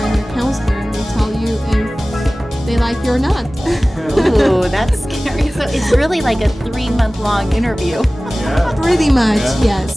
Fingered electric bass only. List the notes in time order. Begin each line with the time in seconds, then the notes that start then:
0.03 A1
0.41 A1
1.08 A1
1.34 C#2
1.73 C#2
1.99 C#2
2.13 B1
2.51 C#2
2.92 C#2
3.57 G#1
3.83 F#1
4.09 F#1
4.24 D#2
4.62 F#1
5.29 F#1
5.55 B1
5.94 A1
6.20 A1
6.34 F#1
6.72 A1
7.14 A1
7.78 C#2
8.04 A1
8.30 A1
8.45 A1
8.83 A1
9.50 A1
9.77 C#2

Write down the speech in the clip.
and your counselor, and they tell you if they like you or not. Ooh, that's scary. So it's really like a three month long interview, Yeah. Pretty much, Yeah. yes.